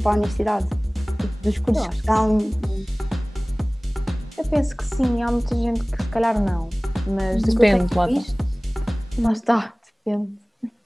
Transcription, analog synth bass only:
0.12 0.19 C#2 medium
0.36 0.43 C#2 medium
0.60 0.67 C#2 medium
0.84 0.91 C#2 medium
0.95 1.03 C#2 medium
1.08 1.15 C#2 medium
1.43 1.51 C#2 medium
1.56 1.63 C#2 medium
1.91 1.99 G#1 loud
2.04 2.11 C#2 medium
2.28 2.35 G#1 medium
2.52 2.59 C#2 medium
2.76 2.83 F#1 medium
2.87 2.95 F#1 medium
3.00 3.07 F#1 medium
3.35 3.43 F#1 medium
3.48 3.55 F#1 medium
3.83 3.91 F#1 loud
3.96 4.03 F#1 medium
4.20 4.27 F#1 medium
4.44 4.51 F#1 medium
4.68 4.75 F#1 medium
4.79 4.87 F#1 medium
4.92 4.99 F#1 medium
5.27 5.35 F#1 medium
5.40 5.47 F#1 medium
5.75 5.83 F#1 loud
5.88 5.95 F#1 medium
6.12 6.19 F#1 medium
6.36 6.43 F#1 medium
6.60 6.67 F#1 medium
6.71 6.79 F#1 medium
6.84 6.91 F#1 medium
7.19 7.27 F#1 medium
7.32 7.39 F#1 medium
7.67 7.75 F#1 loud
7.80 7.87 F#1 medium
8.04 8.11 F#1 medium
8.28 8.35 F#1 medium
8.52 8.59 F#1 medium
8.63 8.71 F#1 medium
8.76 8.83 F#1 medium
9.11 9.19 F#1 medium
9.24 9.28 F#1 medium

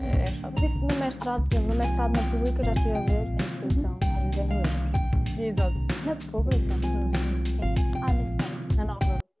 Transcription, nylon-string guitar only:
0.00 0.54 G5 medium
0.56 1.03 A#5 medium
1.84 2.12 G#5 medium
2.16 2.61 G5 medium
2.63 2.75 F5 medium
2.76 2.92 G#5 medium
2.95 3.07 G5 medium
3.09 3.98 F5 medium
4.01 4.47 G5 loud
4.50 4.93 F5 medium
4.94 5.53 G5 medium
5.57 6.03 A#5 medium
6.84 7.11 G#5 medium
7.13 7.59 G5 medium
7.62 7.75 F5 medium
7.77 7.92 G#5 medium
7.95 8.07 G5 medium
8.08 8.98 F5 medium
9.01 9.20 G5 loud

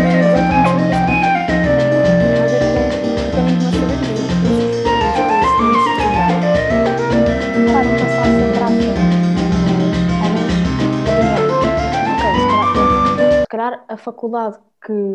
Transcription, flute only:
0.04 0.15 F5 medium
0.14 0.22 D#5 medium
0.20 0.36 D5 medium
0.35 0.53 G5 medium
0.51 0.66 G#5 loud
0.65 0.79 C5 medium
0.77 0.94 D#5 medium
0.92 1.09 G5 medium
1.08 1.24 G#5 loud
1.22 1.36 G5 loud
1.35 1.51 F5 medium
1.49 1.66 D#5 medium
1.65 3.33 D5 medium
4.84 5.02 A#5 medium
5.00 5.17 A5 medium
5.15 5.31 G5 medium
5.29 5.45 A5 loud
5.43 5.60 C6 medium
5.59 5.76 D6 loud
5.75 5.88 C6 loud
5.86 6.01 A#5 loud
5.99 6.17 G#5 medium
6.15 6.31 A5 medium
6.29 6.44 F5 medium
6.43 6.57 D5 medium
6.56 6.71 D#5 medium
6.70 6.87 E5 loud
6.86 7.00 G4 medium
6.98 7.14 A#4 medium
7.12 7.30 D5 medium
7.28 8.96 E5 medium
11.07 11.23 E5 medium
11.22 11.38 F5 medium
11.37 11.51 A4 medium
11.49 11.65 C5 medium
11.63 11.81 E5 medium
11.79 11.95 F5 medium
11.93 12.07 G5 medium
12.06 12.21 A5 medium
12.19 12.35 A#5 loud
12.34 12.50 B5 medium
12.49 12.63 C6 loud
12.62 12.74 D6 loud
12.75 13.14 D6 medium
13.17 13.43 D5 medium

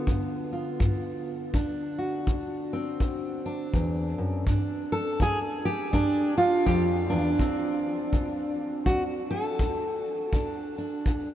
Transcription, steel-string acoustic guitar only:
0.00 4.47 D3 soft
0.00 1.50 B3 soft
0.00 0.51 F4 soft
0.00 0.52 A4 loud
0.08 0.75 G2 medium
0.53 1.51 F4 soft
0.80 1.47 G2 medium
1.54 2.21 D2 medium
1.54 3.45 D4 medium
1.98 4.43 F#4 medium
2.28 2.95 D2 medium
2.73 4.44 C4 medium
3.01 3.68 D2 medium
3.46 4.48 D4 medium
3.74 4.18 E2 medium
4.18 4.47 F#2 medium
4.47 5.14 G2 medium
4.47 5.93 D4 soft
4.92 5.21 A4 loud
5.20 5.88 G2 medium
5.20 5.38 G#4 loud
5.65 6.65 G4 loud
5.93 6.60 G2 medium
5.93 6.37 D4 medium
6.38 7.09 F4 loud
6.66 7.11 F2 medium
6.66 6.82 G4 loud
7.10 7.39 E2 medium
7.10 9.59 D4 medium
7.39 8.07 D2 medium
7.39 10.36 C4 soft
8.13 8.81 D2 medium
8.86 9.54 D2 medium
8.86 9.02 F#4 medium
9.31 11.20 A4 loud
9.60 10.27 D2 medium
10.33 11.00 D2 medium
10.33 10.78 D4 medium
10.78 11.34 D4 soft
11.07 11.34 D2 medium
11.20 11.34 G4 loud

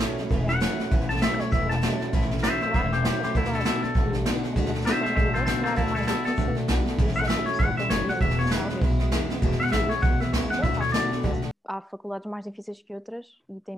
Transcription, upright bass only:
0.18 muted upright bass stroke medium
0.31 0.65 E1 medium
0.79 muted upright bass stroke medium
0.92 1.26 A1 loud
1.40 muted upright bass stroke medium
1.53 1.86 E1 medium
2.01 muted upright bass stroke medium
2.13 2.47 A1 medium
2.62 muted upright bass stroke medium
2.74 3.08 E1 medium
3.23 muted upright bass stroke medium
3.35 3.69 D2 medium
3.83 muted upright bass stroke medium
3.95 4.29 A1 medium
4.56 4.90 D2 medium
5.05 muted upright bass stroke medium
5.17 5.51 A1 medium
5.77 6.11 D2 medium
6.25 muted upright bass stroke medium
6.38 6.53 C#2 medium
6.56 muted upright bass stroke medium
6.68 6.84 B1 medium
6.99 7.33 A1 medium
7.47 muted upright bass stroke medium
7.60 7.75 G#1 medium
7.89 8.05 F#1 medium
8.08 muted upright bass stroke medium
8.21 8.54 E1 medium
8.69 muted upright bass stroke medium
8.81 9.15 B1 medium
9.30 muted upright bass stroke medium
9.42 9.55 E1 loud
9.60 muted upright bass stroke medium
9.72 9.87 A1 medium
9.90 muted upright bass stroke medium
10.03 10.18 B1 medium
10.21 muted upright bass stroke medium
10.32 10.48 C#2 medium
10.50 muted upright bass stroke medium
10.64 10.98 D2 medium
11.12 muted upright bass stroke medium
11.24 11.40 C#2 medium
11.42 muted upright bass stroke medium

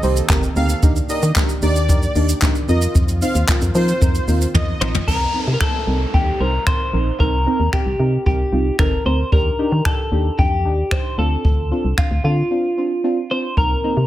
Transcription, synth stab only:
0.03 0.17 C4 medium
0.03 0.17 D#4 medium
0.03 0.17 G4 medium
0.03 0.17 C5 medium
0.29 0.44 C4 loud
0.29 0.44 D#4 loud
0.29 0.44 G4 loud
0.29 0.44 A#4 loud
0.56 0.70 C4 medium
0.56 0.70 D#4 medium
0.56 0.71 G4 medium
0.56 0.71 A#4 medium
0.82 0.97 D4 loud
0.82 0.97 D#4 loud
0.82 0.97 G4 loud
0.82 0.97 A#4 loud
1.09 1.23 D4 medium
1.09 1.23 D#4 medium
1.09 1.24 G4 medium
1.09 1.24 A#4 medium
1.36 1.50 D4 medium
1.36 1.50 D#4 medium
1.36 1.50 G4 medium
1.36 1.50 A#4 loud
1.62 1.77 D4 medium
1.62 1.77 D#4 medium
1.62 1.77 G4 medium
1.62 1.77 A#4 medium
1.89 2.03 D4 loud
1.89 2.03 D#4 loud
1.89 2.03 G4 loud
1.89 2.03 A#4 loud
2.15 2.30 D4 medium
2.15 2.30 D#4 medium
2.15 2.30 G4 medium
2.15 2.30 A#4 medium
2.42 2.56 D4 loud
2.42 2.56 D#4 loud
2.42 2.56 G4 loud
2.42 2.56 A#4 loud
2.69 3.11 C4 medium
2.69 3.11 D#4 medium
2.69 3.11 F4 medium
2.69 3.11 A#4 medium
3.22 3.36 C4 medium
3.22 3.36 D#4 medium
3.22 3.36 F4 medium
3.22 3.36 C5 medium
3.48 3.62 C4 medium
3.48 3.63 D#4 medium
3.48 3.63 F4 medium
3.48 3.63 A#4 loud
3.75 3.89 C4 medium
3.75 3.89 D#4 medium
3.75 3.89 F4 medium
3.75 3.89 A#4 medium
4.01 4.16 C4 loud
4.01 4.16 D#4 loud
4.01 4.16 F4 medium
4.01 4.16 A#4 loud
4.28 4.42 C4 medium
4.28 4.42 D#4 medium
4.28 4.42 F4 medium
4.28 4.42 A#4 medium
4.54 4.69 C4 loud
4.54 4.69 D#4 medium
4.54 4.69 F4 medium
4.54 4.69 A#4 loud
4.81 4.95 C4 medium
4.81 4.95 D#4 medium
4.81 4.95 F4 medium
4.81 4.95 A#4 medium
5.07 5.22 C4 medium
5.07 5.22 D#4 medium
5.07 5.22 A#4 loud
5.34 5.48 C4 medium
5.34 5.48 D#4 medium
5.34 5.49 A#4 loud
5.60 5.75 C4 medium
5.60 5.75 D#4 medium
5.60 5.75 A#4 medium
5.87 6.01 C4 medium
5.87 6.01 D#4 medium
5.87 6.02 A#4 medium
6.13 6.28 C4 medium
6.13 6.28 D#4 medium
6.13 6.28 A4 medium
6.40 6.54 C4 medium
6.40 6.55 D#4 medium
6.40 6.55 C5 medium
6.67 6.81 C4 medium
6.67 6.81 D#4 medium
6.67 6.81 A#4 loud
6.93 7.07 C4 medium
6.93 7.08 D#4 medium
6.93 7.08 A#4 medium
7.20 7.34 C4 loud
7.20 7.34 D#4 medium
7.20 7.34 A#4 loud
7.46 7.61 C4 medium
7.46 7.61 D#4 medium
7.46 7.61 A#4 loud
7.73 7.87 C4 medium
7.73 7.87 D#4 medium
7.73 7.87 A#4 medium
7.99 8.14 C4 medium
7.99 8.14 D#4 medium
7.99 8.14 A#4 medium
8.26 8.40 C4 medium
8.26 8.40 D#4 medium
8.26 8.40 A#4 medium
8.52 8.67 C4 medium
8.52 8.67 D#4 medium
8.52 8.67 F4 medium
8.79 8.93 C4 medium
8.79 8.93 D#4 medium
8.79 8.93 A4 loud
9.05 9.20 C4 medium
9.05 9.20 D#4 medium
9.05 9.20 A#4 medium
9.32 9.46 D4 medium
9.32 9.46 D#4 medium
9.32 9.47 G4 loud
9.59 9.73 D4 medium
9.59 9.73 D#4 medium
9.59 9.73 G4 loud
9.85 10.00 D4 medium
9.85 10.00 D#4 medium
9.85 10.00 G4 medium
10.12 10.26 D4 medium
10.12 10.26 D#4 medium
10.12 10.26 G4 medium
10.38 10.53 D4 medium
10.38 10.53 D#4 medium
10.38 10.53 G4 medium
10.65 10.79 D4 medium
10.65 10.79 D#4 medium
10.65 10.79 G4 medium
10.91 11.06 D4 medium
10.91 11.06 D#4 medium
10.91 11.06 G4 loud
11.18 11.61 C4 medium
11.18 11.61 D4 medium
11.18 11.61 F4 medium
11.71 11.85 C4 medium
11.71 11.86 D4 medium
11.71 11.86 F4 loud
11.98 12.12 C4 medium
11.98 12.12 D4 medium
11.98 12.12 F4 medium
12.24 12.38 C4 medium
12.24 12.39 D4 medium
12.24 12.39 F4 medium
12.51 12.65 C4 medium
12.51 12.65 D4 medium
12.51 12.65 F4 medium
12.77 12.92 C4 medium
12.77 12.92 D4 medium
12.77 12.92 F4 medium
13.04 13.18 C4 loud
13.04 13.18 D4 loud
13.04 13.18 F4 loud
13.30 13.45 C4 medium
13.30 13.45 D4 medium
13.30 13.45 F4 medium
13.57 13.71 A#3 loud
13.57 13.71 C4 medium
13.57 13.72 D#4 loud
13.84 13.98 A#3 medium
13.84 13.98 C4 medium
13.84 13.98 D#4 loud

